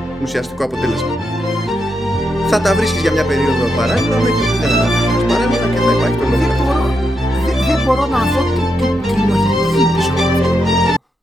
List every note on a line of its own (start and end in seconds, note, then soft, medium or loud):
0.00 0.49 F1 soft
0.00 0.49 F2 medium
0.00 0.50 F3 soft
0.00 0.50 C4 soft
0.00 0.50 A4 soft
0.00 0.50 C5 soft
0.00 0.24 F5 medium
0.73 1.17 F1 medium
0.73 1.17 F2 medium
0.73 1.18 D4 medium
0.73 1.18 F4 medium
0.73 0.95 A4 medium
0.73 0.96 A5 medium
0.96 1.08 C5 medium
0.96 1.09 C6 medium
1.09 1.14 A#4 medium
1.09 1.14 A#5 medium
1.20 1.67 A1 medium
1.20 1.67 A2 medium
1.20 1.67 C4 medium
1.20 1.66 F4 medium
1.20 1.29 A4 medium
1.20 1.43 A5 medium
1.43 1.51 C5 medium
1.43 1.66 C6 medium
1.67 2.14 G1 medium
1.67 2.14 G2 medium
1.67 2.13 A#3 medium
1.67 2.14 G4 medium
1.67 1.78 A#4 medium
1.67 1.72 A#5 medium
1.79 1.91 A4 medium
1.79 1.90 A5 medium
1.89 2.37 A#4 medium
1.89 2.35 A#5 medium
2.13 2.60 E1 medium
2.13 2.60 E2 medium
2.13 2.61 D4 medium
2.13 2.60 G4 medium
2.37 2.60 A#4 medium
2.37 2.59 A#5 medium
2.59 3.94 F1 medium
2.59 3.94 F2 medium
2.59 3.96 C4 medium
2.59 2.82 A4 medium
2.59 3.96 A4 medium
2.59 2.82 A5 medium
2.83 3.06 D5 medium
2.83 3.05 D6 medium
3.06 3.28 C5 medium
3.06 3.28 C6 medium
3.28 3.51 A#4 medium
3.28 3.51 A#5 medium
3.51 3.74 A4 medium
3.51 3.74 A5 loud
3.74 3.85 C5 medium
3.74 3.86 C6 loud
3.86 3.97 E5 medium
3.86 3.91 E6 loud
3.96 4.42 A1 medium
3.96 4.42 A2 medium
3.96 4.41 C4 medium
3.96 4.41 A4 medium
3.96 4.20 D5 medium
3.96 4.05 D6 loud
4.20 4.42 C5 medium
4.20 4.42 C6 loud
4.41 6.20 A#1 medium
4.41 6.20 A#2 medium
4.41 5.30 D4 medium
4.41 4.87 G4 medium
4.41 4.49 D5 loud
4.41 4.65 D6 loud
4.64 4.86 E5 medium
4.64 4.87 E6 loud
4.86 5.32 F4 medium
4.86 5.09 D5 medium
4.86 5.08 D6 loud
5.09 5.32 C5 medium
5.09 5.17 C6 loud
5.30 6.22 D4 medium
5.30 5.76 G4 medium
5.30 5.54 A#4 medium
5.30 5.38 A#5 loud
5.53 5.77 D5 medium
5.53 5.61 D6 loud
5.77 6.23 G4 medium
5.77 6.00 C5 medium
5.77 6.00 C6 loud
5.99 6.24 A#4 medium
5.99 6.07 A#5 medium
6.23 7.17 C2 medium
6.23 7.17 C3 medium
6.23 7.18 C4 medium
6.23 7.19 F4 medium
6.23 6.72 A4 medium
6.23 6.70 A5 medium
6.71 7.19 G4 medium
6.71 7.19 G5 medium
7.18 7.91 C2 medium
7.18 7.90 C3 medium
7.18 7.91 C4 medium
7.18 7.91 E4 medium
7.18 7.31 A4 medium
7.18 7.23 A5 medium
7.31 7.43 A#4 medium
7.31 7.42 A#5 medium
7.42 7.47 C5 medium
7.42 7.54 C6 medium
7.54 7.66 D5 medium
7.54 7.66 D6 medium
7.65 7.77 E5 medium
7.65 7.78 E6 medium
7.76 7.88 D5 medium
7.76 7.84 D6 medium
7.88 7.93 C5 medium
7.88 8.01 C6 medium
7.99 8.11 A#4 medium
8.03 8.14 A#5 medium
8.10 9.00 F1 medium
8.10 9.00 F2 medium
8.10 8.55 D4 medium
8.10 8.55 F4 medium
8.10 8.35 A4 medium
8.10 8.35 A5 loud
8.35 8.47 C5 medium
8.35 8.47 C6 medium
8.46 8.58 A#4 medium
8.46 8.59 A#5 medium
8.57 9.05 C4 medium
8.57 8.81 A4 medium
8.57 9.05 A4 medium
8.57 8.67 A5 medium
8.80 8.88 C5 medium
8.80 8.90 C6 medium
9.03 9.50 G1 medium
9.03 9.50 G2 medium
9.03 9.51 A#3 medium
9.03 10.88 G4 medium
9.03 9.15 A#4 medium
9.03 9.09 A#5 medium
9.14 9.26 A4 medium
9.14 9.21 A5 medium
9.26 9.50 A#4 medium
9.26 9.50 A#5 medium
9.49 9.97 E1 medium
9.49 9.96 E2 medium
9.49 9.96 G3 medium
9.49 9.72 C5 medium
9.49 9.74 C6 loud
9.73 9.81 A#4 medium
9.73 9.97 A#5 loud
9.96 10.97 F1 medium
9.96 10.97 F2 medium
9.96 10.43 C4 medium
9.96 10.19 A4 medium
9.96 10.05 A5 loud
10.18 10.42 D5 medium
10.18 10.27 D6 loud
10.41 10.89 A3 medium
10.41 10.65 C5 medium
10.41 10.51 C6 medium
10.64 10.87 A#4 loud
10.64 10.88 A#5 loud
10.87 10.97 D4 medium
10.87 10.97 A4 loud
10.87 10.97 A4 medium
10.87 10.97 A5 loud